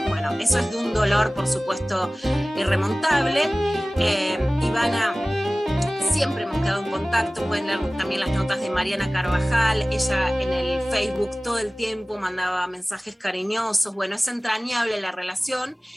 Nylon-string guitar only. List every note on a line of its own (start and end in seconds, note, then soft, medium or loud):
0.00 0.12 C4 medium
0.00 0.12 E4 medium
0.00 0.13 G4 medium
0.29 0.40 C4 medium
0.29 0.40 E4 medium
0.29 0.41 G4 medium
0.50 0.67 C4 medium
0.50 0.67 F4 medium
0.50 0.68 G#4 loud
0.84 1.00 C4 medium
0.84 1.00 F4 medium
0.84 1.01 G#4 medium
1.16 1.27 C4 medium
1.16 1.27 F4 medium
1.16 1.27 G4 medium
1.37 1.53 C4 medium
1.37 1.54 D#4 medium
1.37 1.54 G4 medium
1.70 1.86 C4 medium
1.70 1.86 D#4 medium
1.70 1.87 G4 medium
2.02 2.13 C4 medium
2.02 2.13 D#4 medium
2.02 2.14 G4 medium
2.24 2.40 C4 loud
2.24 2.40 D#4 medium
2.24 2.41 G4 loud
2.55 2.72 C4 medium
2.55 2.73 D#4 medium
2.55 2.73 F4 medium
2.88 2.99 C4 medium
2.88 3.00 D#4 medium
2.88 3.01 G4 medium
3.10 3.27 C4 medium
3.10 3.27 E4 medium
3.10 3.28 G4 loud
3.43 3.59 C4 medium
3.43 3.59 E4 medium
3.43 3.60 G4 medium
3.74 3.85 C4 medium
3.74 3.86 E4 medium
3.74 3.86 G4 medium
3.96 4.12 G#3 medium
3.96 4.13 C4 medium
3.96 4.13 F4 loud
4.28 4.45 G#3 medium
4.28 4.45 C4 medium
4.28 4.45 F4 medium
4.61 4.72 G#3 medium
4.61 4.72 C4 medium
4.61 4.73 F4 medium
4.81 4.98 G3 medium
4.81 4.98 B3 medium
4.81 4.99 D4 loud
5.14 5.30 G3 medium
5.14 5.30 B3 medium
5.14 5.31 D4 medium
5.45 5.56 G3 medium
5.45 5.57 B3 medium
5.45 5.58 F4 medium
5.68 5.84 G3 medium
5.68 5.84 C4 medium
5.68 5.84 D#4 loud
5.99 6.16 G3 medium
5.99 6.16 C4 medium
5.99 6.16 D#4 medium
6.30 6.42 G3 medium
6.30 6.42 C4 medium
6.30 6.43 F4 medium
6.53 6.69 G3 medium
6.53 6.69 C4 medium
6.53 6.70 E4 medium
6.85 7.01 G3 medium
6.85 7.01 C4 medium
6.85 7.02 D4 medium
7.17 7.28 G3 medium
7.17 7.28 C4 medium
7.17 7.28 E4 medium
7.38 7.54 G#3 medium
7.38 7.55 C4 medium
7.38 7.55 F4 loud
7.69 7.86 G#3 medium
7.69 7.87 C4 medium
7.69 7.88 F4 medium
8.03 8.15 G#3 medium
8.03 8.15 C4 medium
8.03 8.16 F4 medium
8.26 8.44 G3 medium
8.26 8.44 C4 medium
8.26 8.45 D#4 medium
8.61 8.80 G3 medium
8.61 8.81 C4 medium
8.61 8.81 D#4 medium
8.99 9.13 G3 medium
8.99 9.14 C4 medium
8.99 9.14 D4 medium
9.24 12.70 G3 medium
9.24 12.73 C4 medium
9.32 12.77 D#4 loud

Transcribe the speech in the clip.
Bueno, eso es de un dolor, por supuesto, irremontable. Eh, Ivana siempre hemos quedado en contacto, pueden leer también las notas de Mariana Carvajal, ella en el Facebook todo el tiempo mandaba mensajes cariñosos, bueno, es entrañable la relación,